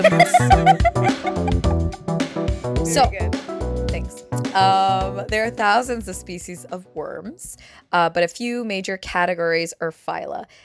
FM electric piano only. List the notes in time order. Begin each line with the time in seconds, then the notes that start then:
0.12 G3 E4 F#4 D5
0.52 G3 E4 F#4 D5
0.95 G3 E4 F#4 D5
1.24 G3 E4 F#4 D5
1.64 G3 E4 F#4 D5
2.08 G3 E4 F#4 D5
2.36 G3 E4 F#4 D5
2.76 G3 E4 F#4 B4
3.20 G3 E4 F#4 A4
3.48 G3 E4 F#4 E5
3.60 A3 D4 F#4 B4
4.32 A3 D4 F#4 B4
4.60 A3 D4 F#4 B4
5.01 A3 D4 F#4 B4
5.44 A3 D4 F#4 B4
5.72 A3 D4 F#4 B4
6.13 A3 D4 F#4 B4
6.56 A3 D4 F#4 D5
6.85 A3 D4 F#4 B4
7.25 A3 D4 F#4 B4
7.69 A3 D4 F#4 D5
7.97 A3 D4 F#4 B4